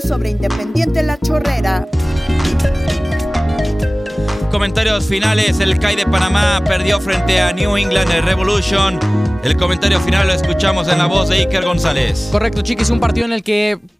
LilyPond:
<<
  \new Staff \with { instrumentName = "Synth pluck" } { \time 4/4 \key ees \minor \tempo 4 = 127 des''2.~ des''8 r8 | r4. des''8 ees''8 ees''8 f''8 ees''8 | c''8 c''2 r4. | r4. des''8 ees''8 ees''8 f''8 ees''8 |
ces''8 ces''2 r4. | r4. des''8 ees''8 ees''8 f''8 ees''8 | c''8 c''2 r4. | }
  \new Staff \with { instrumentName = "Tine electric piano" } { \time 4/4 \key ees \minor << { r2 \tuplet 3/2 { r8. bes''16 aes''8 } f''8 ees''8 | r1 | r1 | r1 |
r1 | r1 | r1 | } \\ { <bes des' f' aes'>8 r16 <bes des' f' aes'>8. r16 <bes des' f' bes'>8 r16 <bes des' f' bes'>8 r16 <bes des' f' aes'>8 r16 | <bes des' ees' ges'>8 r16 <bes des' ees' ges'>8 r16 <bes des' ees' ges'>8 r16 <bes des' ees' ges'>8. r16 <bes des' ees' aes'>16 <aes c' ees' aes'>8~ | <aes c' ees' aes'>8 r16 <aes c' ees' aes'>8 r16 <aes c' ees' aes'>8 r16 <aes c' ees' bes'>8. r16 <aes c' ees' aes'>16 <bes des' ees' ges'>8~ | <bes des' ees' ges'>8 r16 <bes des' ees' ges'>8 r16 <bes des' ees' ges'>8 r16 <bes des' ees' ges'>8. r16 <bes des' ees' ges'>8 r16 |
<aes ces' ees' ges'>8 r16 <aes ces' ees' ges'>8 r16 <aes ces' ees' ges'>8 r16 <aes ces' ees' ges'>8. r16 <aes ces' ees' f'>8 r16 | <bes des' ees' ges'>8 r16 <bes des' ees' f'>8 r16 <bes des' ees' ges'>8 r16 <bes des' ees' f'>8. r16 <bes des' ees' aes'>16 <aes c' ees' aes'>8~ | <aes c' ees' aes'>8 r16 <aes c' ees' f'>8 r16 <aes c' ees' aes'>8 r16 <aes c' ees' aes'>8. r16 <aes c' ees' ges'>16 <bes des' ees' ges'>8 | } >> }
  \new Staff \with { instrumentName = "Accordion" } { \time 4/4 \key ees \minor r1 | <bes des' ges'>2.~ <bes des' ges'>8 <aes c'>8~ | <aes c'>2.~ <aes c'>8 <bes des' ges'>8~ | <bes des' ges'>1 |
<ees' ces''>1 | <bes des' ges'>2.~ <bes des' ges'>8 <aes c'>8~ | <aes c'>2.~ <aes c'>8 <bes des' ges'>8 | }
  \new Staff \with { instrumentName = "Accordion" } { \clef bass \time 4/4 \key ees \minor r1 | ees1~ | ees1~ | ees1 |
aes1 | ees1~ | ees1 | }
  \new Staff \with { instrumentName = "FM bass" } { \clef bass \time 4/4 \key ees \minor bes,,4. bes,16 bes,,8. bes,,8 bes,,4 | ees,8. ees,8 ees,4.~ ees,16 ees,8 aes,,8~ | aes,,8. aes,,8 aes,,4.~ aes,,16 aes,8 ees,8~ | ees,8. ees,8 ees,4.~ ees,16 bes,,4 |
aes,,8. aes,,8 aes,,4.~ aes,,16 aes,4 | ees,8. ees,8 ees,4.~ ees,16 ees8 aes,,8~ | aes,,8. aes,,8 aes,,4.~ aes,,16 des,8 ees,8 | }
  \new DrumStaff \with { instrumentName = "Drums" } \drummode { \time 4/4 r4 hc4 r4 hc4 | <cymc hh bd>8 hh8 <hc hh>8 <hh bd>8 <hh bd>8 <hh bd>8 <hc hh>8 hh8 | <hh bd>8 hh8 <hc hh>8 <hh bd>8 <hh bd>8 <hh bd>8 <hc hh>8 <hh bd>8 | <hh bd>8 hh8 <hc hh>8 <hh bd>8 <hh bd>8 <hh bd>8 <hc hh>8 hh8 |
<hh bd>8 hh8 <hc hh>8 <hh bd>8 <hh bd>8 <hh bd>8 <hc hh>8 <hh bd>8 | <hh bd>8 hh8 <hc hh>8 <hh bd>8 <hh bd>8 <hh bd>8 <hc hh>8 hh8 | <hh bd>8 hh8 <hc hh>8 <hh bd>8 <hh bd>8 <hh bd>8 <hc hh>8 <hh bd>8 | }
>>